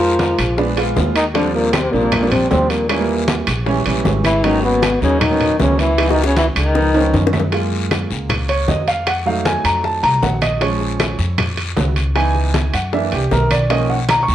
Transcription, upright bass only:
0.00 0.33 F2 medium
0.38 0.93 A#1 medium
0.97 1.87 D#2 medium
1.93 2.47 A#1 medium
2.51 3.41 D#2 loud
3.47 3.83 A#1 medium
3.86 4.04 A#1 medium
4.05 4.96 G#1 loud
5.02 5.56 D#2 medium
5.60 6.50 C#2 medium
6.56 7.10 C#2 medium
7.14 8.05 F#2 medium
8.10 8.65 C#2 medium
8.68 9.59 F2 medium
9.64 10.01 F2 medium
10.03 10.21 C2 medium
10.22 11.13 A#1 medium
11.19 11.73 F2 medium
11.77 12.68 C#2 medium
12.74 13.10 F#2 medium
13.12 13.31 C2 medium
13.32 14.23 B1 medium
14.28 14.35 D#2 medium

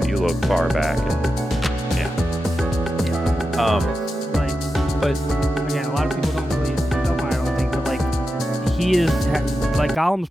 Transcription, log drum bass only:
0.02 0.41 B1 loud
0.43 0.69 B1 medium
0.70 0.96 A1 loud
0.97 1.09 F#1 medium
1.10 1.23 D2 loud
1.24 1.36 B1 medium
1.51 1.63 A1 medium
1.64 1.77 B1 loud
1.91 2.04 B1 loud
2.18 2.44 E2 loud
2.45 2.96 E2 loud
2.99 3.25 E2 loud
3.26 3.65 D2 loud
3.67 3.80 E2 medium
4.34 4.73 D2 loud
4.75 5.01 D2 medium
5.02 5.28 C#2 medium
5.29 5.68 A1 medium
6.24 6.49 C#2 loud
6.50 6.76 C2 loud
6.78 7.29 C2 loud
7.32 7.57 C2 loud
7.59 7.98 B1 loud
8.00 8.12 C2 loud
8.67 9.06 B1 loud
9.08 9.33 B1 medium
9.35 9.61 A1 medium
9.62 9.95 F#1 medium

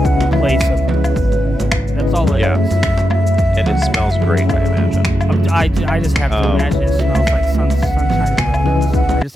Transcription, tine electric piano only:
0.00 1.98 C#3 medium
0.00 0.03 C#4 medium
0.00 1.96 C#4 medium
0.00 0.05 E4 medium
0.00 0.06 B4 medium
0.00 2.01 D#5 medium
0.05 1.96 E4 medium
0.05 1.97 B4 medium
0.05 1.98 E5 medium
1.98 2.23 C#3 medium
1.98 2.24 C#4 medium
1.98 2.24 E4 medium
1.98 2.25 B4 medium
1.98 2.25 D#5 medium
2.23 4.17 F#3 medium
2.23 4.18 C#4 medium
2.23 4.19 G#4 medium
2.29 4.20 A4 medium
2.29 4.21 E5 medium
4.20 4.44 F#3 medium
4.20 4.46 C#4 medium
4.20 4.46 G#4 medium
4.20 4.47 A4 medium
4.20 4.47 E5 medium
4.45 6.39 F#3 medium
4.45 6.40 C#4 medium
4.45 6.41 G#4 medium
4.51 6.42 A4 medium
4.51 6.43 E5 medium
6.42 6.68 F#3 medium
6.42 6.68 C#4 medium
6.42 6.69 G#4 medium
6.42 6.69 A4 medium
6.42 6.70 E5 medium
6.67 8.61 C#3 medium
6.67 8.62 C#4 medium
6.67 8.63 E4 medium
6.73 8.64 B4 medium
6.73 8.65 E5 medium
8.64 8.89 C#3 medium
8.64 8.90 C#4 medium
8.64 8.91 E4 medium
8.64 8.91 B4 medium
8.64 8.92 D#5 medium
8.90 9.23 C#3 medium
8.90 9.23 C#4 medium
8.90 9.23 E4 medium
8.95 9.23 B4 medium
8.95 9.23 E5 medium

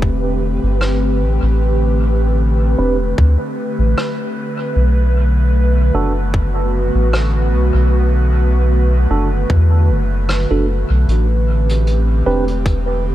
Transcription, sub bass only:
0.00 0.59 E1 medium
0.63 1.22 G1 medium
1.21 1.40 A1 medium
1.43 2.75 A1 medium
2.79 3.14 E1 medium
3.18 3.37 D2 medium
3.79 3.95 A1 loud
4.76 5.91 B1 medium
5.94 6.91 F#1 medium
6.95 7.54 A1 medium
7.52 7.71 B1 medium
7.74 9.07 B1 medium
9.10 9.46 F#1 medium
9.50 9.91 E2 medium
9.89 10.46 F#1 medium
10.51 10.85 F#1 loud
10.90 11.06 B1 medium
11.08 12.23 A1 loud
12.26 13.15 E1 medium

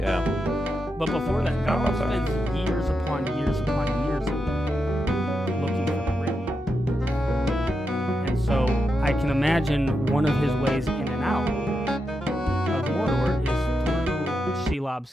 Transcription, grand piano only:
0.06 0.39 F#4 medium
0.06 0.39 F#5 medium
0.46 0.79 B3 medium
0.46 0.79 B4 medium
0.87 1.19 G4 medium
0.87 1.20 G5 medium
1.27 1.60 D4 medium
1.27 1.60 D5 medium
1.67 1.99 G#3 medium
1.67 2.00 G#4 medium
2.07 2.23 E4 medium
2.07 2.24 E5 medium
2.27 2.60 G3 medium
2.27 2.60 G4 medium
2.66 3.00 C4 medium
2.66 3.00 C5 medium
3.07 3.23 C4 medium
3.07 3.23 C5 medium
3.27 3.60 F#4 medium
3.27 3.60 F#5 medium
3.67 4.00 B3 medium
3.67 4.00 B4 medium
4.07 4.40 G4 medium
4.07 4.40 G5 medium
4.47 4.80 D4 medium
4.47 4.80 D5 medium
4.87 5.20 G3 medium
4.87 5.20 G4 medium
5.27 5.44 C#4 medium
5.27 5.44 C#5 medium
5.47 5.80 F#3 medium
5.47 5.80 F#4 medium
5.87 6.20 A#3 medium
5.87 6.20 A#4 medium
6.27 6.44 C#4 medium
6.27 6.44 C#5 medium
6.47 6.80 F#4 medium
6.47 6.81 F#5 medium
6.88 7.04 A#3 medium
6.88 7.04 A#4 medium
7.28 7.60 A#2 medium
7.28 7.61 A#4 medium
7.28 7.61 B4 medium
7.67 8.00 F#3 medium
7.67 8.00 F#4 medium
7.67 8.01 F#5 medium
8.08 8.41 F#3 medium
8.08 8.41 F#4 medium
8.08 8.41 F#5 medium
8.48 8.64 G#3 medium
8.48 8.64 G#4 medium
8.48 8.64 G#5 medium
8.68 9.00 G#3 medium
8.68 9.01 G#4 medium
8.68 9.01 G#5 medium
9.08 9.40 C#4 medium
9.08 9.40 C#5 medium
9.08 9.41 E5 medium
9.48 9.64 G3 medium
9.48 9.64 G4 medium
9.48 9.64 G5 medium
9.67 10.00 C#4 medium
9.67 10.00 C#5 medium
9.67 10.00 E5 medium
10.07 10.40 G#3 medium
10.07 10.40 G#4 medium
10.07 10.40 G#5 medium
10.47 10.80 B3 medium
10.47 10.80 B4 medium
10.47 10.80 D#5 medium
10.87 11.20 G#3 medium
10.87 11.20 G#4 medium
10.87 11.20 G#5 medium
11.27 11.60 G#3 medium
11.27 11.60 G#4 medium
11.27 11.60 G#5 medium
11.67 11.83 G#3 medium
11.67 11.84 G#4 medium
11.67 11.84 G#5 medium
11.87 12.20 G#3 medium
11.87 12.20 G#4 medium
11.87 12.20 G#5 medium
12.27 12.60 B3 medium
12.27 12.60 B4 medium
12.27 12.60 C#5 medium
12.67 12.83 F#3 medium
12.67 12.84 F#4 medium
12.67 12.84 F#5 medium
12.87 13.20 A#3 medium
12.87 13.20 A#4 medium
12.87 13.20 C#5 medium
13.27 13.60 F#3 medium
13.27 13.60 F#4 medium
13.27 13.60 F#5 medium
13.67 14.00 B3 medium
13.67 14.00 B4 medium
13.67 14.00 D#5 medium
14.06 14.39 F#3 medium
14.06 14.39 F#4 medium
14.06 14.40 F#5 medium
14.47 14.74 F#3 medium
14.47 14.74 F#4 medium
14.47 14.74 F#5 medium

